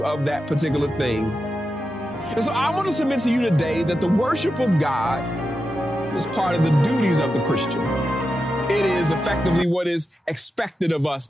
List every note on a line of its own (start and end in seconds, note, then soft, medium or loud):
0.00 0.66 G#2 soft
0.00 0.15 D#3 soft
0.00 0.65 D#3 soft
0.00 0.27 C4 soft
0.00 0.31 C#4 soft
0.00 0.65 D#4 medium
0.00 0.65 D#4 soft
0.00 0.27 G#4 soft
0.00 0.28 D#5 soft
0.00 0.65 D#5 medium
0.00 0.66 D#5 medium
0.00 0.71 D#5 soft
0.31 0.70 C4 soft
0.31 0.92 C4 soft
0.68 1.27 D#2 medium
0.68 1.27 D#2 soft
0.68 2.11 G#2 soft
0.68 1.78 G#3 medium
0.68 1.42 F4 medium
0.68 1.78 G#4 medium
0.68 1.79 G#4 medium
0.68 1.78 G#5 medium
0.68 1.81 G#5 medium
0.68 1.78 G#5 medium
1.07 1.64 D#3 soft
1.43 1.75 C4 soft
1.43 2.87 D#4 medium
1.43 1.75 G#4 soft
1.43 1.75 D#5 soft
1.77 2.14 G3 medium
1.77 2.15 C4 soft
1.77 2.14 G4 medium
1.77 2.13 G4 medium
1.77 2.14 G5 medium
1.77 2.14 G5 soft
2.12 2.71 G#1 medium
2.12 2.72 G#1 medium
2.12 3.54 G#2 medium
2.12 2.67 F3 medium
2.12 2.67 F4 medium
2.12 2.69 F4 medium
2.12 2.66 F5 medium
2.12 2.70 F5 medium
2.50 3.08 D#3 soft
2.67 3.22 D#3 medium
2.67 3.24 D#4 medium
2.67 3.22 D#4 medium
2.67 3.22 D#5 medium
2.67 3.22 D#5 soft
2.67 3.24 D#5 soft
2.87 3.19 C4 soft
2.87 3.22 C4 medium
2.87 3.19 G#4 soft
2.87 3.19 D#5 soft
3.20 3.58 C#3 medium
3.20 3.59 A#3 soft
3.20 3.80 C4 soft
3.20 3.58 C#4 medium
3.20 3.59 C#4 soft
3.20 3.57 C#5 medium
3.20 3.61 C#5 medium
3.56 4.15 D#2 medium
3.56 4.16 D#2 medium
3.56 4.99 G#2 medium
3.56 4.31 C3 medium
3.56 4.31 G#3 medium
3.56 4.30 C4 medium
3.56 4.29 C5 medium
3.56 4.30 C5 medium
3.56 4.32 C5 medium
3.94 4.52 D#3 soft
4.29 5.01 D#3 medium
4.29 4.67 A#3 medium
4.29 4.63 C4 soft
4.29 5.03 D#4 medium
4.29 5.04 D#4 medium
4.29 4.63 G#4 soft
4.29 5.01 D#5 medium
4.29 5.03 D#5 medium
4.29 4.76 D#5 medium
4.29 4.63 D#5 soft
4.66 5.03 C4 medium
4.66 5.03 C4 soft
5.01 5.60 A#1 medium
5.01 6.41 A#1 medium
5.01 5.39 F3 medium
5.01 5.73 C#4 medium
5.01 5.41 F4 medium
5.01 5.38 F4 medium
5.01 5.38 F5 medium
5.01 5.41 F5 medium
5.36 5.96 A#2 soft
5.36 6.10 G3 medium
5.36 6.09 G4 medium
5.36 6.12 G4 medium
5.36 6.08 G5 medium
5.36 6.09 G5 medium
5.36 6.11 G5 medium
5.74 6.07 C#4 soft
5.74 6.45 D#4 medium
5.74 6.07 G4 soft
5.74 6.07 C#5 medium
6.08 6.27 G#3 medium
6.08 6.66 C#4 soft
6.08 6.27 G#4 medium
6.08 6.29 G#4 medium
6.08 6.27 G#5 medium
6.08 6.29 G#5 medium
6.26 6.44 C4 medium
6.26 6.44 C5 medium
6.26 6.45 C5 medium
6.26 6.44 C6 medium
6.26 6.46 C6 medium
6.43 6.99 A#1 medium
6.43 7.00 A#1 medium
6.43 7.82 A#1 medium
6.43 7.50 A#3 medium
6.43 6.79 C#4 medium
6.43 7.33 A#4 medium
6.43 7.50 A#4 medium
6.43 7.47 A#5 medium
6.43 7.50 A#5 medium
6.78 7.36 A#2 medium
6.78 7.14 D#4 medium
7.13 7.85 C#4 medium
7.13 7.46 C#4 medium
7.13 7.47 G4 soft
7.13 7.47 C#5 medium
7.48 7.86 C#4 medium
7.48 7.68 C#4 medium
7.48 7.67 C#5 medium
7.48 7.69 C#5 medium
7.48 7.67 C#6 medium
7.48 7.68 C#6 medium
7.65 7.85 A#3 medium
7.65 7.87 A#4 medium
7.65 7.85 A#4 medium
7.65 7.84 A#5 medium
7.65 7.85 A#5 medium
7.65 7.87 A#5 medium
7.84 8.42 C2 medium
7.84 9.24 C2 medium
7.84 8.43 C2 medium
7.84 8.22 C4 medium
7.84 8.54 D#4 medium
7.84 8.21 C5 medium
7.84 8.23 C5 medium
7.84 8.20 C6 medium
7.84 8.23 C6 medium
7.84 8.21 C6 medium
8.20 8.79 C3 medium
8.20 8.75 A#3 medium
8.20 8.75 A#4 medium
8.20 8.78 A#4 medium
8.20 8.74 A#5 medium
8.20 8.75 A#5 medium
8.20 8.76 A#5 medium
8.56 8.89 C4 medium
8.56 9.26 D#4 medium
8.56 8.90 G#4 medium
8.56 8.90 D#5 medium
8.72 8.93 G3 medium
8.72 8.92 G4 medium
8.72 8.94 G4 medium
8.72 8.91 G5 medium
8.72 8.92 G5 medium
8.72 8.93 G5 medium
8.91 9.27 G#3 medium
8.91 9.49 C4 medium
8.91 9.27 G#4 medium
8.91 9.30 G#4 medium
8.91 9.27 G#5 medium
8.91 9.28 G#5 medium
9.26 9.62 C2 medium
9.26 9.58 D#3 medium
9.26 9.62 C4 medium
9.26 9.62 D#4 medium
9.26 9.62 D#5 medium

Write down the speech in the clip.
of that particular thing. And so I want to submit to you today that the worship of God is part of the duties of the Christian. It is effectively what is expected of us.